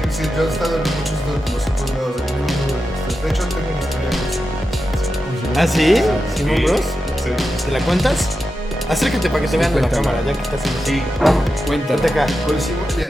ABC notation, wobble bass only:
X:1
M:4/4
L:1/16
Q:1/4=147
K:G#m
V:1 name="Wobble bass" clef=bass
G,,,2 G,,,3 D,,,3 G,,,6 G,,, G,,, | F,,,2 F,,, z2 C,,3 A,,,4 F,,,4 | F,,,2 F,,,3 C,,3 F,,, F,,,3 F,,,4 | F,,,2 F,,, z2 C,,3 A,,,4 F,,,4 |
F,,,2 F,,,3 C,,3 A,,,6 F,,, G,,, | G,,,2 G,,, z2 D,,,3 B,,,4 G,,,4 | G,,,2 G,,,3 D,,,3 G,,, G,,,3 G,,,4 | G,,,2 G,,, z2 D,,,3 B,,,4 G,,,4 |]